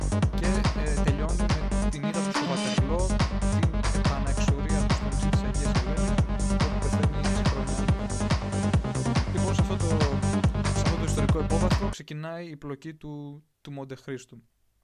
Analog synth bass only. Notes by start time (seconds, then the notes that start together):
0.01 G1
0.12 G2
0.33 G1
0.44 G1
0.54 G1
0.76 G1
0.86 G1
0.97 G1
1.18 G1
1.29 G1
1.39 G1
1.61 G1
1.71 G1
1.82 G1
2.88 G1
2.99 G1
3.10 G1
3.31 G1
3.42 G1
3.52 G2
3.74 G1
3.84 G1
3.95 G1
4.16 G1
4.27 G1
4.37 G1
4.59 G1
4.69 G1
4.80 G1
5.01 G1
5.12 G1
5.22 G1
5.44 G1
5.54 G1
5.65 G1
5.86 G1
5.97 G1
6.08 F1
6.29 G1
6.39 G1
6.50 G1
6.71 G1
6.82 G1
6.93 G2
7.14 G1
7.25 G1
7.35 G1
7.56 G1
7.67 G1
7.78 G1
7.99 G1
8.10 G1
8.20 G1
8.42 G1
8.52 G1
8.63 G1
8.84 C2
8.95 C2
9.05 C2
9.27 G1
9.37 G1
9.48 G1
9.69 G1
9.80 G1
9.91 G1
10.12 G1
10.22 G1
10.33 G2
10.54 G1
10.65 G1
10.76 G1
10.97 G1
11.08 G1
11.18 G1
11.39 G1
11.50 G1
11.61 G1
11.82 G1